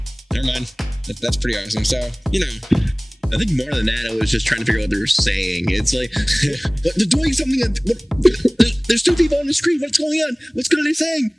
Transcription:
0.06 closed hi-hat medium
0.06 open hi-hat loud
0.06 cabasa medium
0.19 closed hi-hat medium
0.19 cabasa soft
0.31 kick loud
0.31 closed hi-hat medium
0.31 cabasa soft
0.43 snare medium
0.43 closed hi-hat soft
0.43 cabasa soft
0.55 snare loud
0.55 closed hi-hat medium
0.55 open hi-hat loud
0.55 cabasa medium
0.68 closed hi-hat medium
0.68 cabasa soft
0.80 kick loud
0.80 snare loud
0.80 clap loud
0.80 closed hi-hat medium
0.80 cabasa soft
0.92 closed hi-hat soft
0.92 cabasa soft
1.04 closed hi-hat medium
1.04 open hi-hat loud
1.04 cabasa medium
1.17 closed hi-hat medium
1.17 closed hi-hat soft
1.17 cabasa soft
1.28 kick loud
1.28 closed hi-hat medium
1.52 snare medium
1.52 closed hi-hat medium
1.52 open hi-hat loud
1.65 closed hi-hat medium
1.77 kick loud
1.77 snare loud
1.77 closed hi-hat medium
1.90 kick medium
1.90 closed hi-hat soft
2.01 snare medium
2.01 closed hi-hat medium
2.01 open hi-hat loud
2.14 closed hi-hat medium
2.26 kick loud
2.26 closed hi-hat medium
2.38 closed hi-hat medium
2.50 closed hi-hat medium
2.50 open hi-hat loud
2.63 snare medium
2.63 closed hi-hat medium
2.75 kick loud
2.75 snare loud
2.75 closed hi-hat medium
2.87 closed hi-hat soft
2.98 closed hi-hat medium
2.98 open hi-hat loud
3.12 closed hi-hat medium
3.23 kick loud
3.23 open hi-hat medium
3.36 kick medium
3.47 closed hi-hat medium
3.47 open hi-hat loud
3.60 closed hi-hat medium
3.60 closed hi-hat soft
3.72 kick loud
3.72 snare loud
3.72 closed hi-hat medium
3.85 closed hi-hat soft
3.96 closed hi-hat medium
3.96 open hi-hat loud
4.09 snare soft
4.09 closed hi-hat medium
4.21 kick loud
4.21 closed hi-hat medium
4.34 closed hi-hat medium
4.45 snare medium
4.45 closed hi-hat medium
4.45 open hi-hat loud
4.58 snare soft
4.58 closed hi-hat medium
4.70 kick loud
4.70 snare loud
4.70 closed hi-hat medium
4.82 closed hi-hat soft
4.94 closed hi-hat medium
4.94 open hi-hat loud
5.07 closed hi-hat medium
5.07 closed hi-hat soft
5.19 kick loud
5.43 open hi-hat loud
5.55 closed hi-hat medium
5.67 kick loud
5.80 kick medium
5.80 closed hi-hat soft
5.92 open hi-hat loud
6.04 closed hi-hat medium
6.16 kick loud
6.29 closed hi-hat medium
6.40 open hi-hat loud
6.53 closed hi-hat medium
6.65 kick loud
6.77 closed hi-hat medium
6.89 open hi-hat loud
7.02 closed hi-hat medium
7.14 kick loud
7.26 kick medium
7.26 closed hi-hat soft
7.38 open hi-hat loud
7.51 closed hi-hat medium
7.62 kick loud
7.75 closed hi-hat soft
7.87 open hi-hat loud
7.99 closed hi-hat medium
8.11 kick loud
8.24 closed hi-hat medium
8.36 open hi-hat loud
8.48 closed hi-hat medium
8.60 kick loud
8.72 closed hi-hat medium
8.84 open hi-hat loud
8.97 closed hi-hat medium
9.09 kick loud
9.09 snare loud
9.09 crash medium

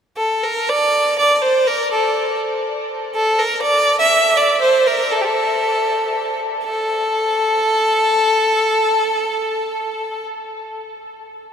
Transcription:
0.17 0.45 A4 medium
0.44 0.71 A#4 medium
0.69 1.18 D5 medium
1.19 1.35 D5 medium
1.35 1.43 D5 medium
1.42 1.69 C5 medium
1.67 1.91 A#4 medium
1.92 2.38 A4 medium
3.15 3.40 A4 medium
3.39 3.62 A#4 medium
3.63 3.98 D5 medium
3.99 4.39 E5 medium
4.37 4.61 D5 medium
4.62 4.88 C5 medium
4.87 5.13 A#4 medium
5.11 5.23 A4 medium
5.22 5.27 G4 medium
5.22 6.37 A4 medium
6.64 10.25 A4 medium

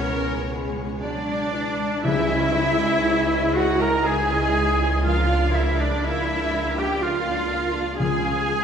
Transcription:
0.00 0.98 C#2 medium
0.00 1.80 C#2 medium
0.00 2.08 B2 medium
0.00 0.97 C#3 medium
0.00 0.75 G#3 medium
0.00 1.02 B3 medium
0.00 3.14 B3 soft
0.00 0.98 C#4 medium
0.00 1.02 C#4 medium
0.00 3.65 E4 soft
0.00 0.25 G#4 medium
0.00 0.47 A#4 medium
0.00 0.51 B4 medium
0.00 0.98 C#5 loud
0.00 0.85 C#6 medium
0.26 3.30 G#4 medium
0.52 1.02 G#3 medium
0.52 2.09 B4 soft
0.76 1.27 G#3 soft
1.01 1.53 F#3 medium
1.01 2.06 D4 medium
1.01 2.00 D4 medium
1.01 2.00 D5 medium
1.01 2.01 D5 medium
1.28 1.78 G#3 soft
1.54 2.04 E3 medium
1.79 2.55 G#3 soft
2.04 7.96 C#2 medium
2.04 3.52 C#3 loud
2.04 5.09 C#3 medium
2.04 5.00 G#3 medium
2.04 2.29 D#4 medium
2.04 5.00 E4 medium
2.04 3.55 E4 loud
2.04 3.56 E4 loud
2.04 2.28 G#4 medium
2.04 2.28 E5 medium
2.04 3.56 E5 medium
2.04 3.58 E5 loud
2.04 tam-tam medium
2.28 4.04 C#4 medium
2.28 2.56 C#4 medium
2.28 2.56 E4 medium
2.28 2.54 D#5 medium
2.55 3.80 G#3 medium
2.55 2.80 D#4 medium
2.55 2.81 G#4 medium
2.55 2.80 E5 medium
2.80 3.06 C#4 medium
2.80 3.06 E4 medium
2.80 3.05 D#5 medium
3.04 3.29 D#4 medium
3.04 3.29 G#4 medium
3.04 3.56 C#5 medium
3.04 3.28 E5 medium
3.30 3.56 C#4 medium
3.30 3.56 E4 medium
3.30 5.09 G#4 medium
3.30 3.55 D#5 medium
3.53 3.81 D#4 medium
3.53 3.83 F#4 medium
3.53 3.81 F#4 medium
3.53 3.81 G#4 medium
3.53 5.09 C#5 medium
3.53 3.79 E5 medium
3.53 3.83 F#5 medium
3.53 3.80 F#5 medium
3.80 4.30 G#3 medium
3.80 4.06 C#4 medium
3.80 4.06 E4 medium
3.80 4.05 A#4 medium
3.80 4.07 A#4 medium
3.80 4.05 D#5 medium
3.80 4.05 A#5 medium
3.80 4.08 A#5 medium
4.05 4.55 C#4 medium
4.05 4.28 D#4 medium
4.05 5.04 G#4 loud
4.05 4.28 G#4 medium
4.05 5.04 G#4 medium
4.05 4.29 E5 medium
4.05 5.05 G#5 medium
4.29 4.79 G#3 medium
4.29 4.55 C#4 medium
4.29 4.54 E4 medium
4.29 4.55 D#5 medium
4.55 5.09 C#4 medium
4.55 4.80 D#4 medium
4.55 4.80 G#4 medium
4.55 4.80 E5 medium
4.79 5.09 G#3 medium
4.79 5.05 C#4 medium
4.79 5.05 E4 medium
4.79 5.04 D#5 medium
5.03 8.04 F3 medium
5.03 7.95 A#3 medium
5.03 7.95 D4 medium
5.03 5.53 F4 medium
5.03 5.58 F4 medium
5.03 5.26 F4 medium
5.03 5.28 A#4 medium
5.03 5.27 F5 medium
5.03 5.54 F5 medium
5.03 5.58 F5 medium
5.28 5.53 D4 medium
5.28 5.52 F4 medium
5.28 5.55 D5 medium
5.53 6.77 A#3 medium
5.53 5.79 E4 medium
5.53 5.82 E4 medium
5.53 5.76 F4 medium
5.53 5.79 A#4 medium
5.53 5.79 E5 medium
5.53 5.82 E5 medium
5.53 5.79 F5 medium
5.77 6.03 D4 medium
5.77 6.04 D4 medium
5.77 6.07 D4 medium
5.77 6.03 F4 medium
5.77 6.04 D5 medium
5.77 6.07 D5 medium
5.82 6.05 D5 medium
6.03 6.77 E4 loud
6.03 6.81 E4 medium
6.03 6.26 F4 medium
6.03 6.26 A#4 medium
6.03 6.77 E5 medium
6.03 6.80 E5 medium
6.03 6.27 F5 medium
6.03 8.04 D6 medium
6.27 6.52 D4 medium
6.27 6.51 F4 medium
6.27 8.04 A#4 medium
6.27 6.54 D5 medium
6.52 6.76 F4 medium
6.52 6.77 A#4 medium
6.52 6.78 F5 medium
6.52 8.04 F5 medium
6.77 7.26 A#3 medium
6.77 7.02 D4 medium
6.77 7.00 F4 medium
6.77 7.01 G4 medium
6.77 7.04 G4 medium
6.77 7.02 D5 medium
6.77 7.02 G5 medium
6.77 7.04 G5 medium
7.01 7.50 C#4 medium
7.01 7.99 F4 medium
7.01 7.24 F4 medium
7.01 7.72 F4 medium
7.01 7.24 A#4 medium
7.01 7.24 F5 medium
7.01 7.72 F5 medium
7.01 8.00 F5 medium
7.26 7.75 A#3 medium
7.26 7.50 D4 medium
7.26 7.49 F4 medium
7.26 7.51 D5 medium
7.51 8.23 C#4 medium
7.51 7.72 F4 medium
7.51 7.75 A#4 medium
7.51 7.76 F5 medium
7.73 8.04 A#3 soft
7.73 7.99 D4 medium
7.73 7.98 F4 medium
7.78 8.01 D5 medium
7.99 8.64 C#2 medium
7.99 8.64 C#3 medium
7.99 8.64 G#3 medium
7.99 8.22 F4 medium
7.99 8.64 F4 medium
7.99 8.22 G#4 medium
7.99 8.64 G#4 loud
7.99 8.64 G#4 medium
7.99 8.64 G#5 medium
7.99 8.24 G#5 medium
8.23 8.48 C#4 medium
8.23 8.64 C#4 medium
8.23 8.46 F4 medium
8.23 8.50 F5 medium
8.47 8.64 G#3 medium
8.47 8.64 F4 soft
8.47 8.64 G#4 medium
8.47 8.64 G#5 medium

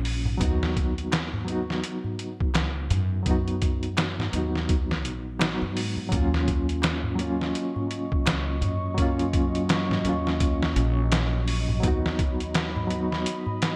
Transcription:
0.00 0.38 A#1 loud
0.00 0.35 F#3 medium
0.00 0.37 A#3 medium
0.00 0.38 C#4 medium
0.00 0.39 F4 medium
0.05 open hi-hat medium
0.25 darbuka dum medium
0.37 1.81 D#2 medium
0.37 1.43 F#3 medium
0.37 1.44 B3 medium
0.37 kick loud
0.37 closed hi-hat medium
0.43 1.45 D#4 medium
0.43 1.46 F#4 loud
0.63 snare soft
0.76 kick medium
0.76 closed hi-hat medium
0.98 closed hi-hat soft
1.12 snare loud
1.12 closed hi-hat medium
1.12 darbuka tek medium
1.33 darbuka dum medium
1.44 3.21 F#3 medium
1.44 3.22 B3 medium
1.44 closed hi-hat medium
1.50 3.24 D#4 medium
1.50 3.25 F#4 medium
1.70 snare soft
1.84 closed hi-hat medium
2.04 darbuka dum medium
2.19 closed hi-hat medium
2.40 kick medium
2.54 2.87 C#2 medium
2.54 snare loud
2.54 closed hi-hat medium
2.54 darbuka tek medium
2.90 4.30 F#2 medium
2.90 closed hi-hat medium
2.90 darbuka dum medium
3.23 4.28 F#3 medium
3.23 4.29 B3 medium
3.23 kick loud
3.23 closed hi-hat medium
3.28 4.31 D#4 medium
3.28 4.32 F#4 medium
3.48 closed hi-hat soft
3.62 kick medium
3.62 closed hi-hat medium
3.83 closed hi-hat soft
3.97 snare loud
3.97 closed hi-hat medium
3.97 darbuka tek medium
4.19 snare soft
4.19 darbuka dum medium
4.30 5.04 D#2 loud
4.30 5.36 F#3 medium
4.30 5.37 B3 medium
4.30 closed hi-hat medium
4.35 5.39 D#4 medium
4.35 5.40 F#4 medium
4.55 snare soft
4.69 kick loud
4.69 closed hi-hat medium
4.91 snare medium
5.04 5.58 A#1 loud
5.04 closed hi-hat medium
5.39 5.52 F#3 medium
5.39 5.52 B3 medium
5.39 5.53 D#4 medium
5.39 5.54 F#4 medium
5.39 snare loud
5.39 closed hi-hat medium
5.39 darbuka tek medium
5.62 5.76 F#2 medium
5.76 6.08 G#2 medium
5.76 open hi-hat medium
5.97 darbuka dum medium
6.09 7.52 D#2 medium
6.09 7.14 F#3 medium
6.09 13.75 F#3 medium
6.09 7.15 A#3 medium
6.09 11.79 D#5 medium
6.09 11.79 C#6 medium
6.09 kick loud
6.09 closed hi-hat medium
6.14 7.17 C#4 medium
6.14 7.18 F4 loud
6.34 snare soft
6.48 kick medium
6.48 closed hi-hat medium
6.69 closed hi-hat soft
6.82 snare loud
6.82 closed hi-hat medium
6.82 darbuka tek medium
7.04 darbuka dum medium
7.15 8.92 F#3 medium
7.15 8.94 A#3 medium
7.15 closed hi-hat medium
7.21 8.95 C#4 medium
7.21 8.96 F4 medium
7.41 snare soft
7.55 closed hi-hat medium
7.76 darbuka dum medium
7.91 closed hi-hat medium
8.12 kick medium
8.26 8.58 C#2 medium
8.26 snare loud
8.26 closed hi-hat medium
8.26 darbuka tek medium
8.61 10.02 F#2 medium
8.61 closed hi-hat medium
8.61 darbuka dum medium
8.94 10.00 F#3 medium
8.94 10.01 A#3 medium
8.94 kick loud
8.94 closed hi-hat medium
8.99 10.02 C#4 medium
8.99 10.04 F4 loud
9.19 closed hi-hat soft
9.33 kick medium
9.33 closed hi-hat medium
9.55 closed hi-hat soft
9.69 snare loud
9.69 closed hi-hat medium
9.69 darbuka tek medium
9.90 snare soft
9.90 darbuka dum medium
10.01 10.73 D#2 medium
10.01 11.78 F#3 medium
10.01 11.79 A#3 medium
10.01 closed hi-hat medium
10.06 11.81 C#4 medium
10.06 11.82 F4 medium
10.27 snare soft
10.40 kick loud
10.40 closed hi-hat medium
10.63 snare medium
10.76 11.80 A#1 loud
10.76 closed hi-hat medium
11.12 snare loud
11.12 closed hi-hat medium
11.12 darbuka tek medium
11.48 open hi-hat medium
11.68 darbuka dum medium
11.80 13.23 D#2 medium
11.80 12.85 F#3 medium
11.80 12.87 B3 medium
11.80 13.75 D#5 medium
11.80 13.75 B5 medium
11.80 kick loud
11.80 closed hi-hat medium
11.85 12.88 D#4 medium
11.85 12.89 F#4 loud
12.06 snare soft
12.19 kick medium
12.19 closed hi-hat medium
12.40 closed hi-hat soft
12.54 snare loud
12.54 closed hi-hat medium
12.54 darbuka tek medium
12.76 darbuka dum medium
12.87 13.75 F#3 medium
12.87 13.75 B3 medium
12.87 closed hi-hat medium
12.92 13.75 D#4 medium
12.92 13.75 F#4 medium
13.12 snare soft
13.26 closed hi-hat medium
13.47 darbuka dum medium
13.62 snare medium
13.62 closed hi-hat medium

